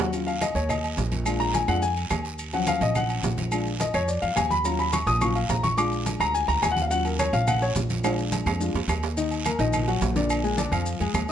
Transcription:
Already playing: D#2
0.00 F#3 F#4 F#5
0.13 F#3 C#4 F4, high conga, low agogo, long guiro, maracas
0.27 F5, high conga, low agogo, maracas
0.41 D#5, high conga, low timbale, low agogo, short guiro, claves, maracas
0.55 D#2 C#5, high conga, low agogo, short guiro, maracas
0.69 D#5, high conga, low conga, low agogo, long guiro, claves, maracas
0.84 high conga, low agogo, maracas
0.97 A#1, high conga, low timbale, short guiro, maracas
1.12 high conga, low agogo, short guiro, maracas
1.25 G#3 D4 F4, high conga, low agogo, long guiro, claves, maracas
1.40 A#5, high conga, maracas
1.54 G#5, high conga, low timbale, low agogo, short guiro, maracas
1.68 F2 G#3 D4 F4 F#5, low agogo, short guiro, claves, maracas
1.82 G#5, high conga, long guiro, maracas
1.96 high conga, low agogo, maracas
2.10 D#2, high conga, low timbale, low agogo, short guiro, claves, maracas
2.25 short guiro, maracas
2.39 high conga, low agogo, long guiro, maracas
2.53 F3 F#3 C#4 F#5, high conga, low agogo, maracas
2.66 F5, high conga, low timbale, low agogo, short guiro, claves, maracas
2.81 A#1 D#5, high conga, low agogo, short guiro, maracas
2.95 F#5, high conga, low conga, low agogo, long guiro, claves, maracas
3.10 high conga, low agogo, maracas
3.23 A#1, high conga, low timbale, short guiro, maracas
3.38 high conga, low agogo, short guiro, maracas
3.52 G#3 D4 F4, high conga, low agogo, long guiro, claves, maracas
3.66 high conga, maracas
3.80 D#5, high conga, low timbale, low agogo, short guiro, maracas
3.94 F2 C#5, high conga, low agogo, short guiro, claves, maracas
4.08 D5, high conga, long guiro, maracas
4.22 F2 F5, high conga, low agogo, maracas
4.36 D#2 G#5, high conga, low timbale, low agogo, short guiro, claves, maracas
4.50 B5, high conga, short guiro, maracas
4.64 F#3 C#4 F4 A#5, high conga, low agogo, long guiro, maracas
4.79 B5, high conga, low agogo, maracas
4.93 C#6, high conga, low timbale, low agogo, short guiro, claves, maracas
5.07 A#1 D#6, high conga, low agogo, short guiro, maracas
5.21 F#3 C#4 F4 C#6, high conga, low conga, low agogo, long guiro, claves, maracas
5.35 F5, high conga, low agogo, maracas
5.49 A#1 A#5, high conga, low timbale, short guiro, maracas
5.63 C#6, high conga, low agogo, short guiro, maracas
5.77 G#3 D4 F4 D6, high conga, low agogo, long guiro, claves, maracas
5.92 high conga, maracas
6.06 high conga, low timbale, low agogo, short guiro, maracas
6.20 D2 A#5, high conga, low agogo, short guiro, claves, maracas
6.34 G#5, high conga, long guiro, maracas
6.48 D2 A#5, high conga, low agogo, maracas
6.62 D#2 G#5, high conga, low timbale, low agogo, short guiro, claves, maracas
6.71 F#5
6.76 high conga, short guiro, maracas
6.82 F5
6.87 F#3 F5
6.91 C#4 F4 F#5, high conga, low agogo, long guiro, maracas
7.05 A#4, high conga, low agogo, maracas
7.19 C#5, high conga, low timbale, low agogo, short guiro, claves, maracas
7.33 A#1 F5, low agogo, short guiro, maracas
7.47 F#5, high conga, low conga, low agogo, long guiro, claves, maracas
7.62 C#5, high conga, low agogo, maracas
7.75 A#1, high conga, low timbale, short guiro, maracas
7.90 high conga, low agogo, short guiro, maracas
8.04 G#3 D4 F4, high conga, high timbale, low agogo, long guiro, claves, maracas
8.18 high conga, maracas
8.32 high conga, low agogo, short guiro, maracas
8.46 F2, high conga, low timbale, low agogo, short guiro, claves, maracas
8.60 G#3 D4 F4, high conga, long guiro, maracas
8.74 F2, high conga, low timbale, low agogo, maracas
8.88 D#2, high conga, low timbale, low agogo, short guiro, claves, maracas
9.03 low timbale, short guiro, maracas
9.17 D#3 D#4 D#5, high conga, low agogo, long guiro, maracas
9.31 high conga, low agogo, maracas
9.45 A#3 A#4 A#5, high conga, low timbale, low agogo, short guiro, claves, maracas
9.59 A#1 D#3 D#4 D#5, high conga, low agogo, short guiro, maracas
9.73 high conga, low conga, low agogo, long guiro, claves, maracas
9.87 F#3 F#4 F#5, high conga, low agogo, maracas
10.01 A#1, high conga, low timbale, short guiro, maracas
10.16 D3 D4 D5, high conga, low agogo, short guiro, maracas
10.30 high conga, low agogo, long guiro, claves, maracas
10.44 G#3 G#4 G#5, high conga, maracas
10.57 D3 D4 D5, high conga, low timbale, low agogo, short guiro, maracas
10.72 F2 F3 F4 F5, high conga, low agogo, short guiro, claves, maracas
10.86 high conga, long guiro, maracas
11.00 F2 G#3 G#4 G#5, high conga, low agogo, maracas
11.14 D#2, high conga, low timbale, low agogo, short guiro, claves, maracas

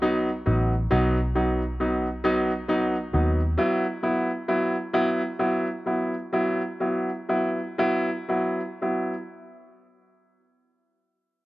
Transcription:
Already playing: B1
0.02 F#3 B3 D#4
0.46 A1 F#3 B3 D#4
0.91 B1 F#3 B3 D#4
1.35 F#3 B3 D#4
1.80 F#3 B3 D#4
2.24 F#3 B3 D#4
2.69 F#3 B3 D#4
3.13 D#2 F#3 B3 D#4
3.58 F#3 B3 E4
4.03 F#3 B3 E4
4.48 F#3 B3 E4
4.93 F#3 B3 E4
5.39 F#3 B3 E4
5.86 F#3 B3 E4
6.32 F#3 B3 E4
6.80 F#3 B3 E4
7.29 F#3 B3 E4
7.78 F#3 B3 E4
8.29 F#3 B3 E4
8.82 F#3 B3 E4

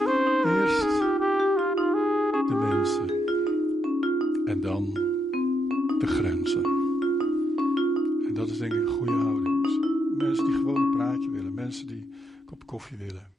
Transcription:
0.07 C#4 C5
0.27 D#4
0.45 A#4
0.82 D#4 G#4
1.01 F4 G4
1.20 G4
1.40 G4
1.57 F4
1.76 D#4 F4
1.94 G#4
2.32 C#4 G#4
2.51 G#4
2.71 F4
3.09 G#4
3.28 F4
3.47 D#4
3.84 C#4
4.03 F4
4.21 D#4
4.96 F4
5.34 C4
5.71 C#4
5.89 D#4
6.09 F4
6.46 F4
6.65 C#4
7.02 F4
7.21 D#4
7.58 C#4
7.77 F4
7.96 D#4
8.71 F4
9.08 C#4
9.46 C#4
9.65 D#4
9.83 E4
10.20 E4
10.39 C#4
10.76 C#4

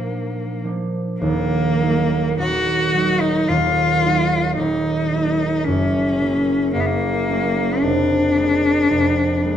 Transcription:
Already playing: A#2 F3 A#3 D4 F#4 A#4
0.64 F3 A#3 D4
1.20 D#1 D#2 A#3
1.81 F#3 A#3 D#4
2.39 D#1 D#2 F#4
2.94 F#3 A#3 D#4
3.21 D#4
3.49 D#1 D#2 F4
4.03 F#3 A#3 D#4
4.57 D#1 D#2 D#4
5.13 F#3 A#3 D#4
5.64 F#1 F#2 C#4
6.21 F#3 A#3 C#4
6.73 F#1 F#2 A#3
6.80 B3
6.86 A#3
7.29 F#3 A#3 C#4
7.81 F1 F2 D4
8.36 G#3 A#3
8.90 F1 F2
9.44 G#3 A#3

